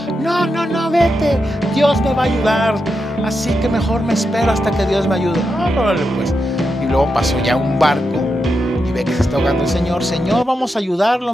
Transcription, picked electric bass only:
1.01 1.29 G1 medium
1.31 1.60 G1 medium
1.62 1.91 G1 medium
1.93 2.22 G1 medium
2.24 2.52 D2 medium
2.55 2.83 G1 medium
2.87 3.15 D2 medium
3.18 3.46 D2 medium
3.48 3.77 G1 medium
3.79 4.08 G1 medium
4.11 4.39 G2 medium
4.42 4.70 G1 medium
4.73 5.01 D2 medium
5.03 5.31 G1 medium
5.34 5.63 B1 medium
5.66 5.94 C2 medium
5.96 6.24 C2 loud
6.27 6.56 C2 medium
6.58 6.86 C2 medium
6.90 7.18 C2 medium
7.20 7.48 G1 medium
7.51 7.79 C2 medium
7.83 8.11 G2 medium
8.15 8.42 A#1 medium
8.45 8.73 B1 medium
8.76 9.04 B1 medium
9.07 9.35 B2 medium
9.37 9.65 B1 medium
9.69 9.97 F#2 medium
9.99 10.27 B1 medium
10.30 10.43 B1 medium

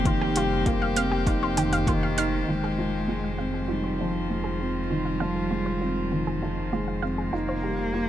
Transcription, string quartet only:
0.00 2.46 D#3 medium
0.00 3.30 A#3 medium
0.00 4.42 G4 medium
0.00 8.09 C5 medium
2.47 8.09 D#3 medium
2.98 7.33 F3 medium
3.47 8.09 F4 medium
7.67 8.09 G4 medium
7.85 8.09 A#3 medium

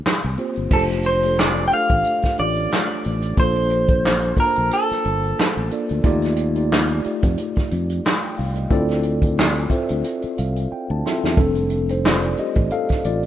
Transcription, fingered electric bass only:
0.06 muted fingered electric bass stroke soft
0.24 0.36 C2 medium
0.57 0.69 G1 medium
0.72 1.67 F1 medium
1.72 muted fingered electric bass stroke soft
1.91 2.02 A1 medium
2.25 muted fingered electric bass stroke soft
2.40 2.66 A1 medium
3.06 3.32 A1 medium
3.38 4.34 A#1 medium
4.37 muted fingered electric bass stroke soft
4.58 4.69 A#1 medium
4.91 muted fingered electric bass stroke soft
5.06 5.32 G1 medium
5.40 muted fingered electric bass stroke soft
5.57 5.69 A1 medium
5.91 6.02 D2 medium
6.05 7.00 D#2 loud
7.06 muted fingered electric bass stroke soft
7.24 7.36 F2 medium
7.58 muted fingered electric bass stroke medium
7.72 7.99 F2 medium
8.39 8.66 C2 medium
8.71 9.67 D2 medium
9.90 10.02 D2 medium
10.24 muted fingered electric bass stroke soft
10.39 10.65 C2 medium
10.72 muted fingered electric bass stroke soft
10.90 11.02 D2 medium
11.24 11.35 E2 medium
11.38 12.34 F1 loud
12.39 muted fingered electric bass stroke soft
12.57 12.69 A1 medium
12.91 muted fingered electric bass stroke soft
13.05 13.27 A1 medium

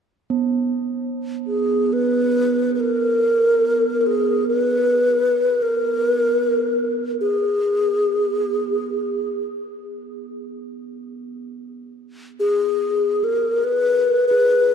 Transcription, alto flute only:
1.47 1.94 G#4 medium
1.93 2.73 B4 medium
2.75 2.81 B4 soft
2.80 4.01 A#4 medium
4.01 4.08 A#4 soft
4.06 4.47 G#4 medium
4.48 5.64 B4 medium
5.62 6.93 A#4 medium
7.21 9.44 G#4 medium
12.40 13.25 G#4 medium
13.24 13.65 A#4 medium
13.64 14.25 B4 medium
14.27 14.74 B4 medium

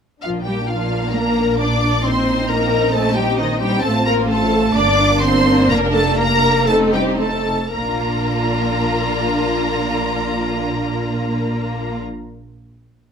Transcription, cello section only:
0.23 0.45 F3 medium
0.47 0.55 G3 medium
0.69 1.14 F3 medium
1.16 1.61 A#3 medium
1.60 2.04 D4 medium
2.05 2.50 C4 medium
2.51 2.94 A#3 medium
2.94 3.16 A3 medium
3.16 3.24 G3 medium
3.39 3.60 D#3 medium
3.61 3.83 G3 medium
3.84 4.06 A3 medium
4.07 4.29 A#3 medium
4.29 4.75 A3 medium
4.75 5.22 D4 medium
5.21 5.69 C4 medium
5.69 5.77 A#3 medium
5.94 6.18 A3 medium
6.18 6.67 A#3 medium
6.67 6.93 A3 medium
6.93 7.19 G3 medium
7.19 7.74 A3 medium
7.73 11.97 A#3 medium

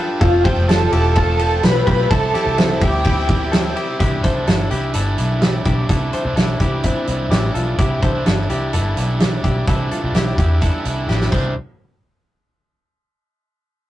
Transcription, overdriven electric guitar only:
0.00 0.22 D4 medium
0.00 0.21 G4 medium
0.00 0.21 B4 medium
0.20 0.43 F3 medium
0.20 0.44 A3 medium
0.20 0.44 C4 medium
0.20 0.45 F4 medium
0.44 0.80 F3 medium
0.44 0.79 A3 medium
0.44 0.79 C4 medium
0.44 0.78 F4 medium
0.80 1.14 F3 medium
0.80 1.15 A3 medium
0.80 1.16 C4 medium
0.80 1.15 F4 medium
1.15 1.38 F3 medium
1.15 1.39 A3 medium
1.15 1.39 C4 medium
1.15 1.40 F4 medium
1.39 1.75 F3 medium
1.39 1.75 A3 medium
1.39 1.73 C4 medium
1.39 1.72 F4 medium
1.74 2.10 A3 soft
1.74 2.10 C4 soft
1.74 2.10 F4 medium
2.09 2.32 E3 medium
2.09 2.33 G3 medium
2.09 2.34 C4 medium
2.09 2.34 E4 medium
2.33 2.69 E3 medium
2.33 2.69 G3 medium
2.33 2.69 C4 medium
2.33 2.68 E4 medium
2.69 3.06 C3 medium
2.69 3.04 E3 medium
2.69 3.05 G3 medium
2.69 3.05 C4 medium
2.69 3.05 E4 medium
3.05 3.28 E3 medium
3.05 3.28 G3 medium
3.05 3.29 C4 medium
3.05 3.30 E4 medium
3.29 3.64 E3 medium
3.29 3.64 G3 medium
3.29 3.64 C4 medium
3.29 3.63 E4 medium
3.64 3.99 G3 medium
3.64 4.00 C4 medium
3.64 3.99 E4 medium
4.00 4.35 C3 medium
4.00 4.35 E3 medium
4.00 4.35 G3 medium
4.00 4.34 D4 medium
4.00 4.33 E4 loud
4.34 4.69 G3 soft
4.34 4.70 D4 medium
4.34 4.70 E4 medium
4.70 4.93 E3 medium
4.70 4.94 G3 medium
4.70 4.95 D4 medium
4.70 4.95 E4 medium
4.94 5.16 E3 medium
4.94 5.17 G3 medium
4.94 5.18 D4 medium
4.94 5.18 E4 medium
5.17 5.41 E3 medium
5.17 5.41 G3 medium
5.17 5.42 D4 medium
5.17 5.42 E4 medium
5.42 5.89 E3 medium
5.42 5.90 G3 medium
5.42 5.90 D4 medium
5.42 5.90 E4 medium
5.89 6.25 C3 medium
5.89 6.25 E3 medium
5.89 6.25 G3 medium
5.89 6.25 D4 medium
5.89 6.23 E4 loud
6.24 6.60 G3 soft
6.24 6.61 D4 medium
6.24 6.60 E4 medium
6.60 6.83 E3 medium
6.60 6.83 G3 medium
6.60 6.84 D4 medium
6.60 6.85 E4 medium
6.84 7.06 E3 medium
6.84 7.07 G3 medium
6.84 7.08 D4 medium
6.84 7.08 E4 medium
7.07 7.29 E3 medium
7.07 7.30 G3 medium
7.07 7.31 D4 medium
7.07 7.32 E4 medium
7.30 7.77 E3 medium
7.30 7.78 G3 medium
7.30 7.78 D4 medium
7.30 7.79 E4 medium
7.78 8.13 C3 medium
7.78 8.13 E3 medium
7.78 8.14 G3 medium
7.78 8.14 D4 medium
7.78 8.12 E4 medium
8.13 8.49 G3 medium
8.13 8.49 D4 medium
8.13 8.49 E4 medium
8.49 8.72 E3 medium
8.49 8.73 G3 medium
8.49 8.73 D4 medium
8.49 8.74 E4 medium
8.73 8.96 E3 medium
8.73 8.96 G3 medium
8.73 8.97 D4 medium
8.73 8.97 E4 medium
8.97 9.19 E3 medium
8.97 9.20 G3 medium
8.97 9.20 D4 medium
8.97 9.21 E4 medium
9.20 9.67 E3 medium
9.20 9.68 G3 medium
9.20 9.68 D4 medium
9.20 9.68 E4 medium
9.67 10.03 C3 medium
9.67 10.03 E3 medium
9.67 10.02 G3 medium
9.67 10.01 D4 loud
9.67 10.00 E4 medium
10.01 10.38 G3 soft
10.01 10.38 D4 medium
10.01 10.37 E4 medium
10.38 10.59 E3 medium
10.38 10.60 G3 medium
10.38 10.61 D4 medium
10.38 10.62 E4 medium
10.61 10.83 E3 medium
10.61 10.85 G3 medium
10.61 10.85 D4 medium
10.61 10.86 E4 medium
10.85 11.07 E3 medium
10.85 11.08 G3 medium
10.85 11.09 D4 medium
10.85 11.10 E4 medium
11.08 11.32 E3 medium
11.08 11.32 G3 medium
11.08 11.33 D4 medium
11.08 11.33 E4 medium
11.31 11.51 C3 medium
11.31 11.51 E3 medium
11.31 11.51 G3 medium
11.31 11.52 D4 medium
11.31 11.52 E4 medium

